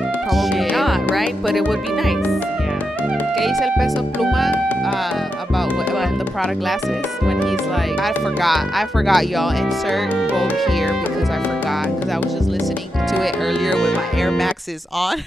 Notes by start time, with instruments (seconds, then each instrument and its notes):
0.02 flugelhorn F5, davul high
0.14 davul high
0.23 flugelhorn G5, davul high
0.32 tuba G2, davul low
0.42 davul high
0.52 davul high
0.60 flugelhorn D#5
0.70 euphonium G3 D#4, davul high
0.78 flugelhorn C5, davul high
0.87 tuba C2, davul low
0.98 davul high
1.08 euphonium G3 D#4, davul high
1.17 davul high
1.26 tuba G2, davul high
1.38 davul high
1.47 euphonium G3 D#4, flugelhorn C5, davul high
1.57 davul high
1.63 tuba C2, flugelhorn D#5, davul high, davul low
1.75 flugelhorn C5, davul high
1.86 euphonium G3 D#4, flugelhorn D5, davul high
1.96 davul high
2.03 tuba G2, flugelhorn D5, davul low
2.09 flugelhorn C5 D5
2.14 davul high
2.22 euphonium G3 D#4, flugelhorn D#5, davul high
2.34 davul high
2.40 flugelhorn F5, davul high
2.52 davul high
2.58 tuba G1, flugelhorn D#5, davul low
2.68 flugelhorn D5, davul high
2.80 flugelhorn D#5, davul high
2.97 tuba D2, flugelhorn F5, davul high
3.08 flugelhorn G5, davul high
3.13 flugelhorn F5
3.19 flugelhorn F5, davul high
3.29 davul high
3.38 tuba G1, davul high
3.46 flugelhorn G5, davul high
3.58 davul high
3.68 davul high
3.76 tuba D2, davul low
3.87 davul high
3.96 davul high
4.14 euphonium G3 B3, flugelhorn G5, davul high
4.23 davul high
4.31 tuba F1, davul low
4.43 davul high
4.53 davul high
4.71 tuba C2, davul high
4.81 davul high
4.91 flugelhorn F5, davul high
5.01 davul high
5.09 tuba F1, flugelhorn D#5, davul high
5.22 davul high
5.30 flugelhorn D5, davul high
5.41 davul high
5.48 tuba C2, flugelhorn C5, davul low
5.60 davul high
5.70 davul high
5.87 euphonium G#3 C4, davul high
5.97 davul high
6.04 tuba C2, davul low
6.16 davul high
6.27 davul high
6.44 tuba G2, davul high
6.55 davul high
6.64 flugelhorn D5
6.75 davul high
6.81 tuba C2, flugelhorn D#5, davul high
6.94 davul high
7.04 flugelhorn B4, davul high
7.13 davul high
7.19 tuba G2, flugelhorn C5, davul low
7.32 davul high
7.40 flugelhorn D5, davul high
7.58 euphonium D#3 C4, flugelhorn C5, davul high
7.68 davul high
7.74 tuba G1, flugelhorn D5, davul low
7.80 flugelhorn D#5
7.88 flugelhorn D5, davul high
7.98 davul high
8.07 davul high
8.16 tuba D2, davul high
8.26 davul high
8.33 flugelhorn C5, davul high
8.46 davul high
8.53 tuba G1, flugelhorn B4, davul high, davul low
8.66 davul high
8.86 davul high
8.95 tuba D2, davul low
9.06 davul high
9.15 davul high
9.24 davul high
9.32 euphonium D3 B3
9.41 davul high
9.50 tuba C2, trumpet E4, flugelhorn G4, davul low
9.71 davul high
9.88 tuba G2, trumpet G4, flugelhorn A#4, davul high
9.96 trumpet G#4, flugelhorn C5
10.00 davul high
10.05 trumpet G4, flugelhorn A#4
10.11 davul high
10.28 tuba C2, trumpet G4, flugelhorn C5, davul high
10.40 davul high
10.49 trumpet A#4, flugelhorn C#5, davul high
10.67 tuba G2, trumpet G4, flugelhorn C5, davul low
10.78 davul high
10.88 davul high
10.97 davul high
11.05 euphonium E3 C4, trumpet F4, flugelhorn G#4, davul high
11.10 trumpet E4, flugelhorn G4 G#4
11.14 trumpet F4, davul high
11.21 tuba C2, trumpet E4, flugelhorn G4, davul low
11.44 euphonium E3 C4, davul high
11.62 tuba G2, davul high
11.74 davul high
11.83 euphonium E3 C4, davul high
12.00 tuba C2, davul high
12.13 davul high
12.22 euphonium E3 C4, davul high
12.40 tuba G2, davul low
12.50 davul high
12.59 euphonium E3 C4, davul high
12.68 davul high
12.77 davul high
12.86 davul high
12.94 tuba A#1, trumpet C#4, flugelhorn F4, davul low
13.16 davul high
13.32 tuba F2, trumpet F4, flugelhorn G#4, davul high
13.45 davul high
13.56 davul high
13.72 tuba A#1, trumpet F4, flugelhorn A#4, davul high
13.84 davul high
13.94 trumpet G#4, flugelhorn C5, davul high
14.12 tuba F2, trumpet F4, flugelhorn A#4, davul low
14.23 davul high
14.42 davul high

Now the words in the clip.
Probably Shit. not, right? But it would be nice. Yeah. ¿Qué dice el Peso Pluma uh, about what about the Prada glasses when he's like, I forgot, I forgot, y'all. Insert quote here because I forgot because I was just listening to it earlier with my Air Maxes on.